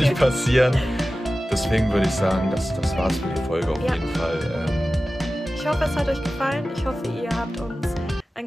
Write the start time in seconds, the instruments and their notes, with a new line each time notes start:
Already playing: analog synth pad A#3 D4 F4
0.07 grand piano F3 A#3 D4 F4, marimba F3
0.20 analog synth bass A#1, marimba A#3, lead electric guitar A#4, closed hi-hat
0.33 marimba D4
0.46 analog synth bass A#1, marimba F4, kick, closed hi-hat
0.60 marimba F5
0.73 analog synth bass A#1, grand piano F3 A#3 D4 F4, marimba F3, kick, closed hi-hat, cowbell
0.86 analog synth bass A#1, marimba A#3
0.99 analog synth bass A#1, marimba D4, lead electric guitar D5, snare, closed hi-hat
1.12 grand piano F3 A#3 D4 F4, marimba F4
1.25 analog synth bass A#1, lead electric guitar E5, marimba F5, closed hi-hat
1.52 analog synth bass C2, analog synth pad C3 C4 E4 G4, marimba E3, grand piano G3 C4 E4 G4, kick, closed hi-hat
1.65 analog synth bass C2, marimba G3, mid tom
1.78 marimba C4, kick, closed hi-hat
1.91 analog synth bass C2, grand piano G3 C4 E4 G4, marimba E4
2.04 analog synth bass C2, marimba E5, snare, closed hi-hat
2.17 marimba E3, grand piano G3 C4 E4 A4, mid tom
2.31 analog synth bass C2, marimba G3, closed hi-hat
2.44 marimba C4
2.57 analog synth bass C2, marimba E4, kick, closed hi-hat
2.70 marimba E5, mid tom
2.83 analog synth bass C2, marimba E3, grand piano G3 C4 E4 G4, kick, closed hi-hat, mid tom
2.97 analog synth bass C2, marimba G3
3.10 analog synth bass C2, marimba C4, snare, closed hi-hat
3.23 grand piano G3 C4 E4 G4, marimba E4
3.36 analog synth bass C2, marimba E5, closed hi-hat, cowbell
3.62 analog synth bass A#1, marimba D3, analog synth pad F3 A#3 D4, grand piano F3 A#3 D4 F4, kick, closed hi-hat
3.75 marimba F3, mid tom
3.89 analog synth bass A#1, lead electric guitar A4, kick, closed hi-hat
4.02 analog synth bass A#1, grand piano F3 A#3 D4 F4, marimba D4
4.15 analog synth bass A#1, lead electric guitar A#4, marimba D5, snare, closed hi-hat
4.28 marimba D3
4.41 analog synth bass A#2, marimba F3, closed hi-hat
4.54 marimba A#3
4.67 analog synth bass A#1, grand piano F3 A#3 D4 F4, marimba D4, lead electric guitar D5, kick, closed hi-hat
4.81 marimba D5
4.94 analog synth bass A#1, kick, closed hi-hat
5.07 analog synth bass A#1, marimba F3, lead electric guitar D5
5.20 analog synth bass A#1, marimba A#3, snare, closed hi-hat
5.33 marimba D4
5.46 analog synth bass A#1, lead electric guitar C5, marimba D5, closed hi-hat
5.60 marimba D3
5.73 analog synth bass A#1, marimba D3, grand piano F3 A#3 D4 F4, lead electric guitar A#4, kick, closed hi-hat
5.86 marimba F3, mid tom
5.99 analog synth bass A#1, kick, closed hi-hat
6.12 analog synth bass A#1, marimba D4
6.25 analog synth bass A#1, marimba D5, snare, closed hi-hat
6.39 marimba D3
6.52 analog synth bass A#2, marimba F3, grand piano D4 F4, closed hi-hat
6.65 grand piano F3 A#3 D4 E4, marimba A#3
6.78 analog synth bass A#1, marimba D4, kick, closed hi-hat
6.91 marimba D5
7.04 analog synth bass A#2, closed hi-hat
7.18 marimba F3
7.31 analog synth bass A#1, marimba A#3, snare, closed hi-hat
7.44 marimba D4
7.57 analog synth bass G1, marimba D5, closed hi-hat
7.70 marimba D3
7.83 analog synth bass F1, grand piano F3 A3 C4 F4, marimba F3, analog synth pad C4 G4 A5, kick, closed hi-hat
7.96 marimba G3, mid tom
8.10 analog synth bass F1, lead electric guitar G4, kick, closed hi-hat